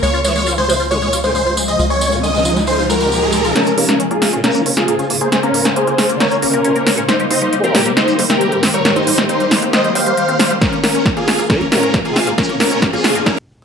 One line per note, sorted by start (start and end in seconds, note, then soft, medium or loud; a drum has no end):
0.00 1.77 C#2 medium
0.00 3.52 C#3 medium
0.00 3.52 F3 medium
0.00 0.10 G#3 medium
0.00 3.52 G#3 medium
0.00 1.75 F4 medium
0.00 0.19 C#5 loud
0.00 tambourine soft
0.00 riser medium
0.14 0.21 F4 medium
0.14 tambourine soft
0.24 0.32 G#3 medium
0.24 0.49 C#5 medium
0.24 tambourine medium
0.36 0.43 G#3 medium
0.36 tambourine soft
0.46 0.54 F4 medium
0.46 tambourine medium
0.58 0.65 G#3 medium
0.58 0.82 C5 medium
0.58 tambourine soft
0.69 0.76 G#3 medium
0.69 tambourine medium
0.80 0.87 F4 medium
0.80 tambourine soft
0.91 0.98 G#3 medium
0.91 1.15 C#5 medium
0.91 tambourine soft
1.02 1.09 G#3 medium
1.02 tambourine soft
1.13 1.20 F4 medium
1.13 tambourine medium
1.24 1.31 G#3 medium
1.24 1.56 C5 medium
1.24 tambourine soft
1.35 1.42 G#3 medium
1.35 tambourine soft
1.46 1.53 F4 medium
1.46 tambourine soft
1.57 1.64 G#3 medium
1.57 tambourine medium
1.68 1.75 G#3 medium
1.68 1.84 D#5 medium
1.68 tambourine soft
1.79 3.53 C#2 medium
1.79 3.54 D#4 medium
1.79 1.86 F4 medium
1.79 tambourine soft
1.90 1.97 G#3 medium
1.90 2.14 C#5 medium
1.90 tambourine soft
2.01 2.09 G#3 medium
2.01 tambourine medium
2.12 2.20 F4 medium
2.12 tambourine soft
2.23 2.31 G#3 medium
2.23 2.56 D#5 medium
2.23 tambourine soft
2.34 2.42 G#3 medium
2.34 tambourine soft
2.45 2.53 F4 medium
2.45 tambourine medium
2.56 2.64 G#3 medium
2.56 tambourine soft
2.67 2.75 G#3 medium
2.67 2.84 C5 medium
2.67 tambourine soft
2.79 2.86 F4 medium
2.79 tambourine soft
2.89 2.97 G#3 medium
2.89 3.47 A#4 loud
2.89 tambourine medium
3.00 3.08 G#3 medium
3.00 tambourine soft
3.12 3.19 F4 medium
3.12 tambourine soft
3.23 3.30 G#3 medium
3.23 tambourine soft
3.32 3.41 G#3 medium
3.32 tambourine medium
3.45 3.52 F4 medium
3.45 tambourine soft
3.56 7.05 C#3 medium
3.56 13.39 A#3 medium
3.56 3.63 A#3 medium
3.56 3.72 C#4 medium
3.56 7.05 F4 medium
3.56 3.72 A#4 loud
3.56 13.39 C5 medium
3.56 snare soft
3.56 closed hi-hat medium
3.67 3.74 C#4 medium
3.67 closed hi-hat soft
3.78 3.85 A#1 loud
3.78 3.85 A#3 medium
3.78 4.02 C#4 medium
3.78 4.02 A#4 medium
3.78 open hi-hat loud
3.89 3.96 A#1 medium
3.89 3.96 A#3 medium
3.89 snare soft
3.89 closed hi-hat medium
4.00 4.07 C#4 medium
4.00 closed hi-hat medium
4.11 4.18 A#2 medium
4.11 4.18 A#3 medium
4.11 4.35 F4 medium
4.11 4.35 G#4 medium
4.11 closed hi-hat soft
4.22 4.29 A#1 medium
4.22 4.29 A#3 medium
4.22 snare soft
4.22 open hi-hat medium
4.33 4.40 A#1 medium
4.33 4.40 C#4 medium
4.33 closed hi-hat medium
4.44 4.51 A#3 medium
4.44 4.68 C#4 medium
4.44 4.68 A#4 medium
4.44 snare soft
4.44 closed hi-hat medium
4.55 4.62 A#3 medium
4.55 closed hi-hat soft
4.66 4.74 A#1 medium
4.66 4.73 C#4 medium
4.66 open hi-hat loud
4.77 4.85 A#1 medium
4.77 4.84 A#3 medium
4.77 5.09 F4 medium
4.77 5.09 G#4 medium
4.77 snare soft
4.77 closed hi-hat medium
4.88 4.95 A#3 medium
4.88 closed hi-hat medium
4.99 5.07 G#1 medium
4.99 5.06 C#4 medium
4.99 closed hi-hat soft
5.10 5.18 A#1 medium
5.10 5.17 A#3 medium
5.10 open hi-hat medium
5.21 5.29 A#1 medium
5.21 5.28 A#3 medium
5.21 5.37 G#4 medium
5.21 5.37 C5 medium
5.21 closed hi-hat medium
5.32 5.39 C#4 medium
5.32 snare medium
5.32 closed hi-hat medium
5.43 5.50 A#3 medium
5.43 5.67 C#4 medium
5.43 5.67 A#4 medium
5.43 closed hi-hat soft
5.54 5.62 A#1 medium
5.54 5.61 A#3 medium
5.54 open hi-hat loud
5.65 5.73 A#1 medium
5.65 5.72 C#4 medium
5.65 snare soft
5.65 closed hi-hat medium
5.76 5.84 A#3 medium
5.76 6.09 G#4 medium
5.76 6.09 C5 medium
5.76 closed hi-hat medium
5.87 5.95 A#2 medium
5.87 5.95 A#3 medium
5.87 closed hi-hat soft
5.98 6.06 A#1 medium
5.98 6.06 C#4 medium
5.98 snare medium
5.98 open hi-hat medium
6.09 6.17 A#1 medium
6.09 6.17 A#3 medium
6.09 closed hi-hat medium
6.20 6.28 A#3 medium
6.20 6.37 A#4 medium
6.20 6.37 C#5 medium
6.20 snare medium
6.20 closed hi-hat medium
6.31 6.39 C#4 medium
6.31 closed hi-hat soft
6.42 6.50 A#1 medium
6.42 6.50 A#3 medium
6.42 7.00 C#4 medium
6.42 7.00 A#4 loud
6.42 open hi-hat loud
6.53 6.61 A#1 medium
6.53 6.61 A#3 medium
6.53 closed hi-hat medium
6.64 6.72 C#4 medium
6.64 closed hi-hat soft
6.75 6.83 G#1 medium
6.75 6.83 A#3 medium
6.75 closed hi-hat soft
6.87 6.94 A#1 medium
6.87 6.94 A#3 medium
6.87 snare medium
6.87 open hi-hat medium
6.97 7.05 A#1 medium
6.97 7.05 C#4 medium
6.97 closed hi-hat medium
7.08 10.58 D#3 medium
7.08 7.16 G3 medium
7.08 7.25 D#4 medium
7.08 10.58 G4 medium
7.08 7.25 C5 loud
7.08 snare medium
7.08 closed hi-hat soft
7.20 7.27 G3 medium
7.20 closed hi-hat soft
7.31 7.38 D#2 medium
7.31 7.38 C4 medium
7.31 7.55 D#4 medium
7.31 7.55 C5 medium
7.31 open hi-hat loud
7.42 7.49 D#2 medium
7.42 7.49 G3 medium
7.42 closed hi-hat medium
7.53 7.60 G3 medium
7.53 closed hi-hat soft
7.64 7.71 D#1 medium
7.64 7.71 C4 medium
7.64 7.88 G4 medium
7.64 7.88 A#4 medium
7.64 closed hi-hat soft
7.75 7.82 D#2 medium
7.75 7.82 G3 medium
7.75 snare medium
7.75 open hi-hat loud
7.86 7.93 D#2 medium
7.86 7.93 G3 medium
7.86 closed hi-hat medium
7.97 8.04 C4 medium
7.97 8.21 D#4 medium
7.97 8.21 C5 medium
7.97 snare medium
7.97 closed hi-hat soft
8.08 8.15 G3 medium
8.08 closed hi-hat soft
8.19 8.26 D#2 medium
8.19 8.26 G3 medium
8.19 open hi-hat loud
8.30 8.38 D#2 medium
8.30 8.37 C4 medium
8.30 8.62 G4 medium
8.30 8.62 A#4 medium
8.30 snare medium
8.30 closed hi-hat medium
8.41 8.48 G3 medium
8.41 closed hi-hat soft
8.52 8.60 C2 medium
8.52 8.59 G3 medium
8.52 closed hi-hat soft
8.63 8.71 D#2 medium
8.63 8.70 C4 medium
8.63 snare medium
8.63 open hi-hat loud
8.74 8.82 D#2 medium
8.74 8.81 G3 medium
8.74 8.90 A#4 medium
8.74 8.90 C#5 medium
8.74 closed hi-hat soft
8.85 8.92 G3 medium
8.85 snare medium
8.85 closed hi-hat soft
8.96 9.03 C4 medium
8.96 9.20 D#4 medium
8.96 9.20 C5 medium
8.96 closed hi-hat soft
9.07 9.15 D#2 medium
9.07 9.14 G3 medium
9.07 open hi-hat loud
9.18 9.26 D#2 medium
9.18 9.26 G3 medium
9.18 snare medium
9.18 closed hi-hat medium
9.29 9.37 C4 medium
9.29 9.61 D#4 medium
9.29 9.61 C5 medium
9.29 closed hi-hat soft
9.40 9.48 D#1 medium
9.40 9.48 G3 medium
9.40 closed hi-hat soft
9.51 9.59 D#2 medium
9.51 9.59 G3 medium
9.51 snare medium
9.51 open hi-hat medium
9.62 9.70 D#2 medium
9.62 9.70 C4 medium
9.62 closed hi-hat medium
9.73 9.81 G3 medium
9.73 9.89 C5 medium
9.73 9.89 D#5 medium
9.73 snare medium
9.73 closed hi-hat soft
9.84 9.92 G3 medium
9.84 closed hi-hat soft
9.95 10.03 D#2 medium
9.95 10.03 C4 medium
9.95 10.53 C5 medium
9.95 10.53 F5 loud
9.95 open hi-hat loud
10.06 10.14 D#2 medium
10.06 10.14 G3 medium
10.06 closed hi-hat medium
10.17 10.25 G3 medium
10.17 closed hi-hat soft
10.28 10.36 D#2 medium
10.28 10.36 C4 medium
10.28 closed hi-hat soft
10.39 10.47 D#2 medium
10.39 10.47 G3 medium
10.39 snare medium
10.39 open hi-hat medium
10.50 10.58 D#2 medium
10.50 10.58 G3 medium
10.50 closed hi-hat soft
10.61 13.39 C#3 medium
10.61 10.78 C#4 medium
10.61 10.69 C#4 medium
10.61 13.39 F4 medium
10.61 10.78 A#4 medium
10.61 kick loud
10.61 snare medium
10.61 closed hi-hat soft
10.61 riser medium
10.73 10.80 A#3 medium
10.73 closed hi-hat soft
10.84 10.91 A#1 loud
10.84 10.91 A#3 medium
10.84 11.08 C#4 medium
10.84 11.08 A#4 medium
10.84 snare medium
10.84 open hi-hat loud
10.95 11.02 A#1 medium
10.95 11.02 C#4 medium
10.95 closed hi-hat medium
11.06 11.13 A#3 medium
11.06 kick loud
11.06 snare medium
11.06 closed hi-hat soft
11.17 11.24 A#2 medium
11.17 11.24 A#3 medium
11.17 11.41 F4 medium
11.17 11.41 G#4 medium
11.17 closed hi-hat soft
11.28 11.35 A#1 medium
11.28 11.35 C#4 medium
11.28 snare medium
11.28 open hi-hat medium
11.39 11.46 A#1 medium
11.39 11.46 A#3 medium
11.39 closed hi-hat medium
11.50 11.66 C#4 medium
11.50 11.57 C#4 medium
11.50 11.66 A#4 medium
11.50 kick loud
11.50 snare medium
11.50 closed hi-hat soft
11.61 11.68 A#3 medium
11.61 closed hi-hat soft
11.72 11.79 A#1 medium
11.72 11.79 A#3 medium
11.72 11.96 C#4 medium
11.72 11.96 A#4 medium
11.72 snare medium
11.72 open hi-hat loud
11.83 11.90 A#1 medium
11.83 11.90 C#4 medium
11.83 closed hi-hat medium
11.94 12.01 A#3 medium
11.94 kick loud
11.94 snare medium
11.94 closed hi-hat soft
12.05 12.12 G#1 medium
12.05 12.12 A#3 medium
12.05 12.29 F4 medium
12.05 12.29 G#4 medium
12.05 closed hi-hat soft
12.16 12.24 A#1 medium
12.16 12.23 C#4 medium
12.16 snare medium
12.16 open hi-hat medium
12.27 12.35 A#1 medium
12.27 12.34 A#3 medium
12.27 closed hi-hat soft
12.38 12.54 C#4 medium
12.38 12.45 C#4 medium
12.38 12.54 A#4 loud
12.38 kick loud
12.38 snare medium
12.38 closed hi-hat medium
12.49 12.56 A#3 medium
12.49 closed hi-hat soft
12.60 12.68 A#1 loud
12.60 12.67 A#3 medium
12.60 12.84 C#4 medium
12.60 12.84 A#4 medium
12.60 snare medium
12.60 open hi-hat loud
12.71 12.79 A#1 medium
12.71 12.78 C#4 medium
12.71 closed hi-hat medium
12.82 12.89 A#3 medium
12.82 kick loud
12.82 snare medium
12.82 closed hi-hat soft
12.93 13.01 A#2 medium
12.93 13.01 A#3 medium
12.93 13.17 F4 medium
12.93 13.17 G#4 medium
12.93 closed hi-hat soft
13.04 13.12 A#1 medium
13.04 13.12 C#4 medium
13.04 snare medium
13.04 open hi-hat medium
13.15 13.23 A#1 medium
13.15 13.23 A#3 medium
13.15 closed hi-hat medium
13.26 13.34 C#4 medium
13.26 13.39 C#4 medium
13.26 13.39 A#4 medium
13.26 kick loud
13.26 snare medium
13.26 closed hi-hat medium